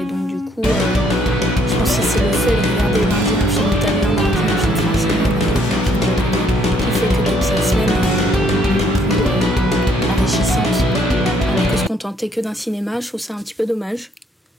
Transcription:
Already playing: C#4 C#5
0.63 B1 B2 F#3 B3 E5, kick, crash
0.79 B1 B4, snare
0.95 B1 D5, kick, ride
1.10 B1 B4, snare
1.25 B1 B2 F#3 B3, kick, ride
1.41 B1, snare
1.57 B1, kick, ride
1.72 B1, snare
1.80 kick
1.87 B1 B2 F#3 B3 E5, kick, ride
2.02 B1 B4, snare
2.17 B1 D5, kick, ride
2.33 B1 B4, snare
2.48 B1 B2 F#3 B3, kick, ride
2.64 B1, snare
2.79 B1, kick, ride
2.95 B1, snare
3.03 kick
3.10 G1 G2 D3 G3, kick, crash
3.26 G1, snare
3.40 G1, kick, ride
3.56 G1 D5, snare
3.71 G1 G2 D3 G3, kick, ride
3.88 G1, snare
4.03 G1 A4, kick, ride
4.18 G1 G4, snare
4.25 kick
4.32 A1 A2 E3 A3, kick, ride
4.36 F#4
4.48 A1, snare
4.63 A1 E4, kick, ride
4.79 A1, snare
4.94 A1 A2 E3 A3, kick, ride
5.10 A1, snare
5.25 A1, kick, ride
5.40 A1, snare
5.48 kick
5.56 B1 B2 F#3 B3, kick, crash
5.71 B1, snare
5.86 B1, kick, ride
6.02 B1, snare
6.17 B1 B2 F#3 B3, kick, ride
6.33 B1, snare
6.48 B1, kick, ride
6.64 B1, snare
6.72 kick
6.79 B1 B2 F#3 B3, kick, ride
6.95 B1, snare
7.10 B1, kick, ride
7.26 B1 D5, snare
7.40 B1 B2 F#3 B3, kick, ride
7.56 B1, snare
7.72 B1 A4, kick, ride
7.86 B1 F#4, snare
7.95 kick
8.02 G1 G2 D3 G3 F#4, kick, crash
8.17 G1, snare
8.33 G1 G4, kick, ride
8.49 G1, snare
8.63 G1 G2 D3 G3, kick, ride
8.79 G1, snare
8.95 G1, kick, ride
9.10 A#1 B4, snare
9.18 kick
9.25 B1 B2 F#3 B3 D5, kick, ride
9.40 B1 B4, snare
9.57 B1 B4, kick, ride
9.71 B1, snare
9.86 B1 B2 F#3 B3, kick, ride
10.02 B1, snare
10.18 B1, kick, ride
10.33 B1 E4 E5, snare
10.41 kick
10.48 B1 B2 F#3 B3 F#4 F#5, kick, ride
10.64 B1 E4 E5, snare
10.79 B1 B2 F#3 B3, kick, ride
10.95 B1 B2 F#3 B3 D4 D5, snare
11.10 B1 B2 F#3 B3, kick, ride
11.25 B1 F#4 F#5, snare
11.40 B1 B2 F#3 B3 E4 E5, kick, ride
11.56 B1 B2 F#3 B3 D4 D5, snare
11.65 kick
11.70 B1 B2 F#3 B3 D4 D5, kick, ride

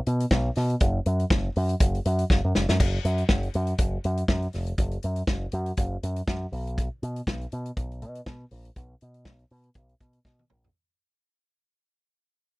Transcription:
0.06 B2, closed hi-hat
0.20 closed hi-hat
0.31 B1, kick, snare
0.55 B2, snare, open hi-hat
0.70 closed hi-hat
0.80 F#1, kick, closed hi-hat
1.06 F#2, closed hi-hat
1.20 closed hi-hat
1.30 F#1, kick, snare
1.56 F#2, open hi-hat
1.69 closed hi-hat
1.80 F#1, kick, closed hi-hat
1.95 closed hi-hat
2.05 F#2, closed hi-hat
2.19 closed hi-hat
2.30 F#1, kick, snare
2.45 F#2
2.55 F#1, snare
2.69 F#2, snare
2.80 F#1, kick, crash
3.05 F#2, closed hi-hat
3.18 closed hi-hat
3.29 F#1, kick, snare
3.43 closed hi-hat
3.54 F#2, closed hi-hat
3.67 closed hi-hat
3.78 F#1, kick, closed hi-hat
4.04 F#2, closed hi-hat
4.17 closed hi-hat
4.28 F#2, kick, snare
4.42 closed hi-hat
4.53 F1, snare, open hi-hat
4.66 closed hi-hat
4.78 F#1, kick, closed hi-hat
4.91 closed hi-hat
5.03 F#2, closed hi-hat
5.16 closed hi-hat
5.27 F#1, kick, snare
5.52 F#2, closed hi-hat
5.66 closed hi-hat
5.77 F#1, kick, closed hi-hat
6.03 F#2, closed hi-hat
6.16 closed hi-hat
6.28 F#2, kick, snare
6.52 B1, open hi-hat
6.67 closed hi-hat
6.78 kick, closed hi-hat
7.03 B2, closed hi-hat
7.16 closed hi-hat
7.27 B1, kick, snare
7.41 closed hi-hat
7.52 B2, closed hi-hat
7.66 closed hi-hat
7.77 B1, kick, closed hi-hat
7.92 closed hi-hat
8.02 B2, closed hi-hat
8.15 closed hi-hat
8.26 B2, kick, snare
8.51 A#1, open hi-hat
8.65 closed hi-hat
8.76 B1, kick, closed hi-hat
9.01 B2, closed hi-hat
9.14 closed hi-hat
9.25 B1, kick, snare
9.39 closed hi-hat
9.50 B2, open hi-hat
9.63 closed hi-hat
9.74 B1, kick, closed hi-hat
9.89 closed hi-hat
10.00 B2, kick, closed hi-hat
10.13 closed hi-hat
10.25 B2, kick, snare
10.39 high tom
10.50 A#1, mid tom
10.64 floor tom

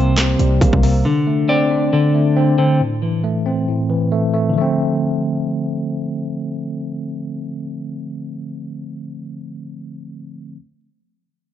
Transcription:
Already playing: C2 C3 G3 A#3 C4 C5
0.18 C3, snare, clap, closed hi-hat
0.39 C2 G3, closed hi-hat
0.61 C3 A#3, kick, closed hi-hat
0.73 C2, kick
0.83 C3 A#3, open hi-hat
1.05 D3
1.27 A3
1.49 C4 D5
1.71 D4
1.93 D3
2.15 A3
2.37 C4
2.58 D3 C4
2.80 A2
3.02 E3
3.24 A3
3.46 C4
3.68 A2
3.90 E3
4.12 A3
4.34 A3
4.50 D3 F3
4.58 A3 C4

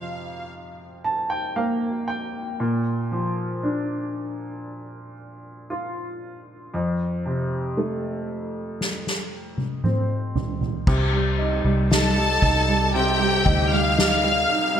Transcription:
Already playing: F2 C3 F3 F5
1.04 A5
1.30 G5
1.56 A#3 F5
2.08 G5
2.60 A#2
3.11 F3
3.63 D4
5.70 F4
6.74 F2
7.26 C3
7.77 A3
8.81 snare
9.07 snare
9.58 high tom
9.84 C4, mid tom
10.36 floor tom
10.61 floor tom
10.87 C2 C3, kick, crash
11.13 G3
11.38 D#4, ride
11.64 C2 G3
11.91 D#4 A4 A5, snare, ride
12.17 G3, ride
12.42 C2 D#4, kick, ride
12.68 G3, ride
12.94 C3 G4 G5, ride
13.20 G3
13.46 D2 D#4, kick, ride
13.71 G3 F5 F6
13.97 D#4, snare, ride
14.23 G3
14.49 D#4, ride
14.75 G3

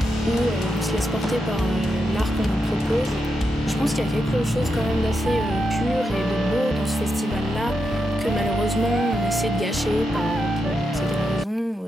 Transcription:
0.00 D1 D2 A2 D3, kick, crash
0.37 F1, ride
0.62 A1, ride
0.98 A#1, kick, ride
1.23 A1, snare, ride
1.59 kick, ride
1.83 F1, ride
2.19 D1 A2 D3, kick, ride
2.23 D2
2.44 A1 D2 A2 D3, kick, ride
2.80 F1, ride
3.05 D1, ride
3.41 kick, ride
3.66 A1, snare
3.85 snare
4.15 high tom
4.27 A1, mid tom
4.62 D2 A2 D3, floor tom
4.75 floor tom
4.88 D1 D2 A2 D3
5.25 A1 A5
5.48 A1 G5
5.84 D2 A2 D3 F5
6.09 A#1 D5
6.70 D2
7.31 D1 D2 A2
7.35 D3
7.67 F1 D5
7.91 G1
8.27 D1 D2 A2 D3 F5
8.52 G1
8.90 G5
9.12 A#1 F5
9.73 D1 D2 A2 D3
10.09 A1
10.14 C6
10.19 A5
10.34 A1 G5
10.64 D5
10.70 D2 A2 D3 F5
10.94 A#1 D5

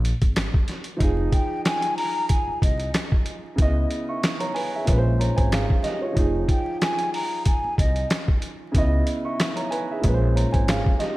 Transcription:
Already playing: A#1
0.05 closed hi-hat
0.22 G#1, kick, closed hi-hat
0.36 snare, closed hi-hat
0.54 kick
0.68 snare, closed hi-hat
0.84 closed hi-hat
0.97 F3 D#4, kick, closed hi-hat
1.01 F1 F4 G#4
1.32 G5, kick, closed hi-hat
1.65 G#5, snare, closed hi-hat
1.82 closed hi-hat
1.97 A#5, open hi-hat
2.29 G#5, kick, closed hi-hat
2.48 muted upright bass stroke
2.62 C2 D#5, kick, closed hi-hat
2.80 closed hi-hat
2.94 snare, closed hi-hat
3.12 kick
3.26 closed hi-hat
3.56 C#2 C#3 B3, kick, closed hi-hat
3.60 E4 D#5
3.91 closed hi-hat
4.09 E5 C#6
4.23 snare, closed hi-hat
4.40 C#5 A#5, closed hi-hat
4.54 B4 G#5, open hi-hat
4.75 G#4 E5
4.85 A#1 A#2 G#3, kick, closed hi-hat
4.89 C#4 B4
4.98 C5
5.20 C#5 A#5, closed hi-hat
5.36 G#1 C5 G#5, kick, closed hi-hat
5.52 G#4 F5, snare, closed hi-hat
5.70 kick
5.83 G4 D#5, snare, closed hi-hat
6.02 F4 C#5
6.13 F3 D#4, kick, closed hi-hat
6.17 F1 F4 G#4
6.49 G5, kick, closed hi-hat
6.81 G#5, snare, closed hi-hat
6.99 closed hi-hat
7.14 A#5, open hi-hat
7.45 G#5, kick, closed hi-hat
7.64 muted upright bass stroke
7.78 C2 D#5, kick, closed hi-hat
7.96 closed hi-hat
8.10 snare, closed hi-hat
8.28 kick
8.42 closed hi-hat
8.72 C#2 C#3 B3, kick, closed hi-hat
8.76 E4 D#5
9.07 closed hi-hat
9.25 E5 C#6
9.40 snare, closed hi-hat
9.56 C#5 A#5, closed hi-hat
9.70 B4 G#5, closed hi-hat
9.91 G#4 E5
10.01 A#1 A#2 G#3, kick, closed hi-hat
10.05 C#4 B4
10.14 C5
10.36 C#5 A#5, closed hi-hat
10.52 G#1 C5 G#5, kick, closed hi-hat
10.68 G#4 F5, snare, closed hi-hat
10.86 kick
10.99 G4 D#5, snare, closed hi-hat

